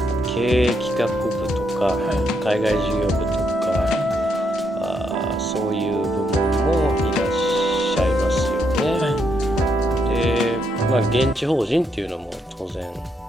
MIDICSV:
0, 0, Header, 1, 6, 480
1, 0, Start_track
1, 0, Key_signature, 0, "major"
1, 0, Tempo, 810811
1, 1833, Time_signature, 4, 2, 24, 8
1, 6707, End_track
2, 0, Start_track
2, 0, Title_t, "Flugelhorn"
2, 0, Program_c, 0, 56
2, 402, Note_on_c, 0, 72, 98
2, 882, Note_on_c, 0, 71, 78
2, 891, Note_off_c, 0, 72, 0
2, 1598, Note_off_c, 0, 71, 0
2, 1605, Note_on_c, 0, 74, 85
2, 1823, Note_off_c, 0, 74, 0
2, 1846, Note_on_c, 0, 76, 105
2, 3256, Note_off_c, 0, 76, 0
2, 3517, Note_on_c, 0, 69, 74
2, 3764, Note_on_c, 0, 67, 89
2, 3773, Note_off_c, 0, 69, 0
2, 4238, Note_off_c, 0, 67, 0
2, 4246, Note_on_c, 0, 71, 109
2, 4696, Note_off_c, 0, 71, 0
2, 4719, Note_on_c, 0, 72, 103
2, 5193, Note_on_c, 0, 69, 90
2, 5202, Note_off_c, 0, 72, 0
2, 5443, Note_on_c, 0, 67, 76
2, 5452, Note_off_c, 0, 69, 0
2, 6398, Note_off_c, 0, 67, 0
2, 6707, End_track
3, 0, Start_track
3, 0, Title_t, "Tine electric piano"
3, 0, Program_c, 1, 4
3, 0, Note_on_c, 1, 47, 84
3, 0, Note_on_c, 1, 55, 105
3, 0, Note_on_c, 1, 62, 95
3, 0, Note_on_c, 1, 64, 104
3, 16, Control_c, 1, 64, 127
3, 732, Note_off_c, 1, 55, 0
3, 735, Note_off_c, 1, 47, 0
3, 739, Note_off_c, 1, 62, 0
3, 744, Note_off_c, 1, 64, 0
3, 1107, Note_on_c, 1, 55, 57
3, 1116, Note_on_c, 1, 59, 55
3, 1124, Note_on_c, 1, 62, 51
3, 1131, Note_on_c, 1, 64, 68
3, 1527, Note_off_c, 1, 55, 0
3, 1531, Note_off_c, 1, 59, 0
3, 1535, Note_off_c, 1, 62, 0
3, 1539, Note_off_c, 1, 64, 0
3, 1584, Note_on_c, 1, 55, 77
3, 1592, Note_on_c, 1, 59, 65
3, 1600, Note_on_c, 1, 62, 66
3, 1607, Note_on_c, 1, 64, 82
3, 1797, Note_off_c, 1, 55, 0
3, 1801, Note_off_c, 1, 59, 0
3, 1805, Note_off_c, 1, 62, 0
3, 1809, Note_off_c, 1, 64, 0
3, 1826, Note_on_c, 1, 55, 78
3, 1833, Note_on_c, 1, 57, 81
3, 1840, Note_on_c, 1, 60, 80
3, 1841, Control_c, 1, 64, 0
3, 1850, Note_on_c, 1, 63, 78
3, 1886, Note_off_c, 1, 63, 0
3, 1887, Note_on_c, 1, 64, 96
3, 1956, Control_c, 1, 64, 127
3, 2653, Note_off_c, 1, 55, 0
3, 2656, Note_off_c, 1, 57, 0
3, 2660, Note_off_c, 1, 60, 0
3, 2684, Note_off_c, 1, 64, 0
3, 3024, Note_on_c, 1, 55, 85
3, 3031, Note_on_c, 1, 57, 67
3, 3035, Note_on_c, 1, 81, 60
3, 3042, Note_on_c, 1, 60, 75
3, 3048, Note_on_c, 1, 64, 97
3, 3257, Note_off_c, 1, 81, 0
3, 3279, Note_on_c, 1, 79, 72
3, 3406, Note_off_c, 1, 79, 0
3, 3415, Note_on_c, 1, 76, 60
3, 3654, Note_off_c, 1, 55, 0
3, 3657, Note_off_c, 1, 57, 0
3, 3663, Note_off_c, 1, 60, 0
3, 3666, Note_off_c, 1, 64, 0
3, 3730, Note_off_c, 1, 76, 0
3, 3744, Note_on_c, 1, 55, 99
3, 3751, Note_on_c, 1, 59, 84
3, 3758, Note_on_c, 1, 62, 93
3, 3761, Control_c, 1, 64, 0
3, 3767, Note_on_c, 1, 64, 103
3, 3867, Control_c, 1, 64, 127
3, 4374, Note_off_c, 1, 55, 0
3, 4378, Note_off_c, 1, 59, 0
3, 4381, Note_off_c, 1, 62, 0
3, 4385, Note_off_c, 1, 64, 0
3, 4468, Note_on_c, 1, 55, 65
3, 4473, Note_on_c, 1, 59, 65
3, 4480, Note_on_c, 1, 62, 66
3, 4488, Note_on_c, 1, 64, 67
3, 4887, Note_off_c, 1, 55, 0
3, 4890, Note_off_c, 1, 59, 0
3, 4893, Note_off_c, 1, 62, 0
3, 4898, Note_off_c, 1, 64, 0
3, 4946, Note_on_c, 1, 55, 71
3, 4953, Note_on_c, 1, 60, 54
3, 4961, Note_on_c, 1, 62, 61
3, 4968, Note_on_c, 1, 67, 67
3, 5575, Note_off_c, 1, 55, 0
3, 5579, Note_off_c, 1, 60, 0
3, 5582, Note_off_c, 1, 62, 0
3, 5586, Note_off_c, 1, 67, 0
3, 5665, Note_on_c, 1, 55, 86
3, 5674, Note_on_c, 1, 59, 83
3, 5680, Note_on_c, 1, 60, 80
3, 5681, Control_c, 1, 64, 0
3, 5689, Note_on_c, 1, 64, 113
3, 5785, Control_c, 1, 64, 127
3, 6294, Note_off_c, 1, 55, 0
3, 6299, Note_off_c, 1, 59, 0
3, 6302, Note_off_c, 1, 60, 0
3, 6306, Note_off_c, 1, 64, 0
3, 6385, Note_on_c, 1, 55, 81
3, 6391, Note_on_c, 1, 59, 70
3, 6400, Note_on_c, 1, 60, 77
3, 6407, Note_on_c, 1, 64, 95
3, 6707, Note_off_c, 1, 55, 0
3, 6707, Note_off_c, 1, 59, 0
3, 6707, Note_off_c, 1, 60, 0
3, 6707, Note_off_c, 1, 64, 0
3, 6707, End_track
4, 0, Start_track
4, 0, Title_t, "Horn section"
4, 0, Program_c, 2, 61
4, 3752, Note_on_c, 2, 52, 68
4, 3753, Note_on_c, 2, 55, 65
4, 3753, Note_on_c, 2, 60, 75
4, 5409, Note_off_c, 2, 52, 0
4, 5409, Note_off_c, 2, 55, 0
4, 5409, Note_off_c, 2, 60, 0
4, 5671, Note_on_c, 2, 60, 66
4, 5671, Note_on_c, 2, 64, 75
4, 5672, Note_on_c, 2, 57, 69
4, 6707, Note_off_c, 2, 57, 0
4, 6707, Note_off_c, 2, 60, 0
4, 6707, Note_off_c, 2, 64, 0
4, 6707, End_track
5, 0, Start_track
5, 0, Title_t, "Analog synth bass"
5, 0, Program_c, 3, 38
5, 0, Note_on_c, 3, 36, 91
5, 134, Note_off_c, 3, 36, 0
5, 309, Note_on_c, 3, 38, 96
5, 392, Note_off_c, 3, 38, 0
5, 1125, Note_on_c, 3, 36, 41
5, 1178, Note_off_c, 3, 36, 0
5, 1258, Note_on_c, 3, 36, 87
5, 1346, Note_off_c, 3, 36, 0
5, 1599, Note_on_c, 3, 28, 93
5, 1813, Note_off_c, 3, 28, 0
5, 1839, Note_on_c, 3, 29, 86
5, 2053, Note_off_c, 3, 29, 0
5, 2227, Note_on_c, 3, 33, 87
5, 2311, Note_off_c, 3, 33, 0
5, 3755, Note_on_c, 3, 36, 100
5, 4110, Note_off_c, 3, 36, 0
5, 4147, Note_on_c, 3, 35, 55
5, 4183, Note_off_c, 3, 35, 0
5, 4729, Note_on_c, 3, 35, 92
5, 4938, Note_off_c, 3, 35, 0
5, 5101, Note_on_c, 3, 36, 98
5, 5188, Note_off_c, 3, 36, 0
5, 5440, Note_on_c, 3, 32, 110
5, 5654, Note_off_c, 3, 32, 0
5, 5676, Note_on_c, 3, 33, 106
5, 6031, Note_off_c, 3, 33, 0
5, 6066, Note_on_c, 3, 45, 53
5, 6103, Note_off_c, 3, 45, 0
5, 6401, Note_on_c, 3, 45, 81
5, 6614, Note_off_c, 3, 45, 0
5, 6707, End_track
6, 0, Start_track
6, 0, Title_t, "Drums"
6, 48, Note_on_c, 9, 42, 46
6, 55, Note_on_c, 9, 82, 43
6, 107, Note_off_c, 9, 42, 0
6, 114, Note_off_c, 9, 82, 0
6, 146, Note_on_c, 9, 42, 54
6, 149, Note_on_c, 9, 82, 45
6, 205, Note_off_c, 9, 42, 0
6, 208, Note_off_c, 9, 82, 0
6, 289, Note_on_c, 9, 42, 50
6, 296, Note_on_c, 9, 82, 36
6, 304, Note_on_c, 9, 36, 99
6, 349, Note_off_c, 9, 42, 0
6, 355, Note_off_c, 9, 82, 0
6, 363, Note_off_c, 9, 36, 0
6, 381, Note_on_c, 9, 42, 77
6, 399, Note_on_c, 9, 26, 58
6, 399, Note_on_c, 9, 82, 59
6, 405, Note_off_c, 9, 26, 0
6, 405, Note_on_c, 9, 26, 85
6, 405, Note_on_c, 9, 38, 115
6, 440, Note_off_c, 9, 42, 0
6, 458, Note_off_c, 9, 82, 0
6, 464, Note_off_c, 9, 26, 0
6, 464, Note_off_c, 9, 38, 0
6, 528, Note_on_c, 9, 42, 52
6, 536, Note_on_c, 9, 82, 45
6, 587, Note_off_c, 9, 42, 0
6, 595, Note_off_c, 9, 82, 0
6, 632, Note_on_c, 9, 42, 44
6, 637, Note_on_c, 9, 82, 39
6, 651, Note_on_c, 9, 38, 31
6, 692, Note_off_c, 9, 42, 0
6, 696, Note_off_c, 9, 82, 0
6, 711, Note_off_c, 9, 38, 0
6, 775, Note_on_c, 9, 82, 44
6, 777, Note_on_c, 9, 42, 45
6, 834, Note_off_c, 9, 82, 0
6, 836, Note_off_c, 9, 42, 0
6, 879, Note_on_c, 9, 82, 54
6, 884, Note_on_c, 9, 42, 82
6, 886, Note_on_c, 9, 36, 78
6, 938, Note_off_c, 9, 82, 0
6, 943, Note_off_c, 9, 42, 0
6, 945, Note_off_c, 9, 36, 0
6, 1010, Note_on_c, 9, 82, 47
6, 1019, Note_on_c, 9, 42, 39
6, 1070, Note_off_c, 9, 82, 0
6, 1078, Note_off_c, 9, 42, 0
6, 1117, Note_on_c, 9, 42, 69
6, 1119, Note_on_c, 9, 82, 38
6, 1176, Note_off_c, 9, 42, 0
6, 1178, Note_off_c, 9, 82, 0
6, 1252, Note_on_c, 9, 42, 46
6, 1252, Note_on_c, 9, 82, 42
6, 1311, Note_off_c, 9, 82, 0
6, 1312, Note_off_c, 9, 42, 0
6, 1339, Note_on_c, 9, 42, 78
6, 1354, Note_on_c, 9, 26, 56
6, 1354, Note_on_c, 9, 82, 58
6, 1359, Note_on_c, 9, 38, 89
6, 1360, Note_off_c, 9, 26, 0
6, 1360, Note_on_c, 9, 26, 79
6, 1398, Note_off_c, 9, 42, 0
6, 1413, Note_off_c, 9, 82, 0
6, 1418, Note_off_c, 9, 38, 0
6, 1419, Note_off_c, 9, 26, 0
6, 1482, Note_on_c, 9, 42, 40
6, 1482, Note_on_c, 9, 82, 46
6, 1541, Note_off_c, 9, 42, 0
6, 1541, Note_off_c, 9, 82, 0
6, 1591, Note_on_c, 9, 82, 42
6, 1598, Note_on_c, 9, 42, 78
6, 1650, Note_off_c, 9, 82, 0
6, 1657, Note_off_c, 9, 42, 0
6, 1722, Note_on_c, 9, 82, 40
6, 1743, Note_on_c, 9, 42, 37
6, 1781, Note_off_c, 9, 82, 0
6, 1802, Note_off_c, 9, 42, 0
6, 1830, Note_on_c, 9, 42, 91
6, 1831, Note_on_c, 9, 82, 61
6, 1833, Note_on_c, 9, 36, 123
6, 1889, Note_off_c, 9, 42, 0
6, 1890, Note_off_c, 9, 82, 0
6, 1892, Note_off_c, 9, 36, 0
6, 1963, Note_on_c, 9, 42, 51
6, 1971, Note_on_c, 9, 82, 44
6, 2022, Note_off_c, 9, 42, 0
6, 2030, Note_off_c, 9, 82, 0
6, 2061, Note_on_c, 9, 42, 62
6, 2069, Note_on_c, 9, 82, 40
6, 2121, Note_off_c, 9, 42, 0
6, 2128, Note_off_c, 9, 82, 0
6, 2203, Note_on_c, 9, 42, 45
6, 2213, Note_on_c, 9, 82, 38
6, 2221, Note_on_c, 9, 36, 93
6, 2263, Note_off_c, 9, 42, 0
6, 2273, Note_off_c, 9, 82, 0
6, 2280, Note_off_c, 9, 36, 0
6, 2298, Note_on_c, 9, 42, 78
6, 2315, Note_on_c, 9, 26, 56
6, 2315, Note_on_c, 9, 82, 67
6, 2322, Note_on_c, 9, 38, 110
6, 2323, Note_off_c, 9, 26, 0
6, 2323, Note_on_c, 9, 26, 91
6, 2357, Note_off_c, 9, 42, 0
6, 2374, Note_off_c, 9, 82, 0
6, 2381, Note_off_c, 9, 38, 0
6, 2382, Note_off_c, 9, 26, 0
6, 2446, Note_on_c, 9, 42, 53
6, 2446, Note_on_c, 9, 82, 41
6, 2505, Note_off_c, 9, 42, 0
6, 2505, Note_off_c, 9, 82, 0
6, 2545, Note_on_c, 9, 82, 37
6, 2548, Note_on_c, 9, 42, 51
6, 2566, Note_on_c, 9, 38, 32
6, 2604, Note_off_c, 9, 82, 0
6, 2607, Note_off_c, 9, 42, 0
6, 2626, Note_off_c, 9, 38, 0
6, 2686, Note_on_c, 9, 82, 46
6, 2696, Note_on_c, 9, 42, 48
6, 2745, Note_off_c, 9, 82, 0
6, 2755, Note_off_c, 9, 42, 0
6, 3748, Note_on_c, 9, 42, 86
6, 3750, Note_on_c, 9, 82, 70
6, 3751, Note_on_c, 9, 36, 127
6, 3807, Note_off_c, 9, 42, 0
6, 3809, Note_off_c, 9, 82, 0
6, 3811, Note_off_c, 9, 36, 0
6, 3891, Note_on_c, 9, 82, 43
6, 3950, Note_off_c, 9, 82, 0
6, 3984, Note_on_c, 9, 42, 65
6, 4043, Note_off_c, 9, 42, 0
6, 4126, Note_on_c, 9, 42, 50
6, 4132, Note_on_c, 9, 82, 44
6, 4141, Note_on_c, 9, 36, 98
6, 4185, Note_off_c, 9, 42, 0
6, 4191, Note_off_c, 9, 82, 0
6, 4200, Note_off_c, 9, 36, 0
6, 4218, Note_on_c, 9, 42, 90
6, 4237, Note_on_c, 9, 26, 63
6, 4237, Note_on_c, 9, 82, 62
6, 4242, Note_on_c, 9, 38, 116
6, 4243, Note_off_c, 9, 26, 0
6, 4243, Note_on_c, 9, 26, 97
6, 4277, Note_off_c, 9, 42, 0
6, 4297, Note_off_c, 9, 82, 0
6, 4301, Note_off_c, 9, 38, 0
6, 4302, Note_off_c, 9, 26, 0
6, 4372, Note_on_c, 9, 82, 48
6, 4431, Note_off_c, 9, 82, 0
6, 4470, Note_on_c, 9, 42, 53
6, 4477, Note_on_c, 9, 82, 46
6, 4530, Note_off_c, 9, 42, 0
6, 4536, Note_off_c, 9, 82, 0
6, 4613, Note_on_c, 9, 82, 48
6, 4617, Note_on_c, 9, 42, 53
6, 4673, Note_off_c, 9, 82, 0
6, 4676, Note_off_c, 9, 42, 0
6, 4713, Note_on_c, 9, 82, 68
6, 4724, Note_on_c, 9, 36, 94
6, 4725, Note_on_c, 9, 42, 86
6, 4773, Note_off_c, 9, 82, 0
6, 4783, Note_off_c, 9, 36, 0
6, 4784, Note_off_c, 9, 42, 0
6, 4848, Note_on_c, 9, 82, 51
6, 4857, Note_on_c, 9, 42, 32
6, 4907, Note_off_c, 9, 82, 0
6, 4916, Note_off_c, 9, 42, 0
6, 4956, Note_on_c, 9, 42, 72
6, 4957, Note_on_c, 9, 82, 43
6, 4959, Note_on_c, 9, 36, 98
6, 5015, Note_off_c, 9, 42, 0
6, 5016, Note_off_c, 9, 82, 0
6, 5018, Note_off_c, 9, 36, 0
6, 5089, Note_on_c, 9, 42, 48
6, 5091, Note_on_c, 9, 82, 42
6, 5148, Note_off_c, 9, 42, 0
6, 5150, Note_off_c, 9, 82, 0
6, 5178, Note_on_c, 9, 42, 81
6, 5195, Note_on_c, 9, 26, 53
6, 5195, Note_on_c, 9, 82, 55
6, 5199, Note_off_c, 9, 26, 0
6, 5199, Note_on_c, 9, 26, 81
6, 5199, Note_on_c, 9, 38, 103
6, 5237, Note_off_c, 9, 42, 0
6, 5254, Note_off_c, 9, 82, 0
6, 5258, Note_off_c, 9, 38, 0
6, 5259, Note_off_c, 9, 26, 0
6, 5321, Note_on_c, 9, 82, 48
6, 5380, Note_off_c, 9, 82, 0
6, 5433, Note_on_c, 9, 42, 81
6, 5492, Note_off_c, 9, 42, 0
6, 5563, Note_on_c, 9, 82, 49
6, 5583, Note_on_c, 9, 42, 45
6, 5622, Note_off_c, 9, 82, 0
6, 5642, Note_off_c, 9, 42, 0
6, 5669, Note_on_c, 9, 42, 98
6, 5670, Note_on_c, 9, 82, 68
6, 5672, Note_on_c, 9, 36, 127
6, 5728, Note_off_c, 9, 42, 0
6, 5729, Note_off_c, 9, 82, 0
6, 5731, Note_off_c, 9, 36, 0
6, 5812, Note_on_c, 9, 82, 46
6, 5871, Note_off_c, 9, 82, 0
6, 5901, Note_on_c, 9, 42, 67
6, 5961, Note_off_c, 9, 42, 0
6, 6044, Note_on_c, 9, 42, 53
6, 6052, Note_on_c, 9, 82, 41
6, 6061, Note_on_c, 9, 36, 113
6, 6104, Note_off_c, 9, 42, 0
6, 6111, Note_off_c, 9, 82, 0
6, 6120, Note_off_c, 9, 36, 0
6, 6135, Note_on_c, 9, 42, 85
6, 6157, Note_on_c, 9, 26, 63
6, 6157, Note_on_c, 9, 82, 63
6, 6159, Note_off_c, 9, 26, 0
6, 6159, Note_on_c, 9, 26, 91
6, 6159, Note_on_c, 9, 38, 127
6, 6194, Note_off_c, 9, 42, 0
6, 6217, Note_off_c, 9, 82, 0
6, 6218, Note_off_c, 9, 38, 0
6, 6219, Note_off_c, 9, 26, 0
6, 6291, Note_on_c, 9, 82, 49
6, 6350, Note_off_c, 9, 82, 0
6, 6383, Note_on_c, 9, 42, 59
6, 6394, Note_on_c, 9, 82, 49
6, 6442, Note_off_c, 9, 42, 0
6, 6453, Note_off_c, 9, 82, 0
6, 6530, Note_on_c, 9, 42, 52
6, 6534, Note_on_c, 9, 82, 44
6, 6589, Note_off_c, 9, 42, 0
6, 6593, Note_off_c, 9, 82, 0
6, 6632, Note_on_c, 9, 82, 63
6, 6635, Note_on_c, 9, 42, 81
6, 6642, Note_on_c, 9, 36, 96
6, 6692, Note_off_c, 9, 82, 0
6, 6694, Note_off_c, 9, 42, 0
6, 6701, Note_off_c, 9, 36, 0
6, 6707, End_track
0, 0, End_of_file